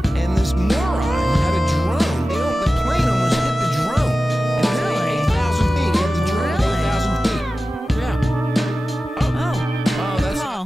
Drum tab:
HH |xxxxxxxx|xxxxxxxx|xxxxxxxx|xxxxxxxx|
TB |--x---x-|--x---x-|--x---x-|--x---x-|
SD |--o---o-|--o---o-|--o---o-|--o---o-|
BD |oo--o---|oo--o---|oo--o---|oo--o--o|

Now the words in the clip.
And this moron had a drone. They don't, the plane almost hit the drone, and it was Really? at eight thousand feet. He had the drone Really? at eight thousand feet. Yeah. Oh, Oh, Oh, that's call.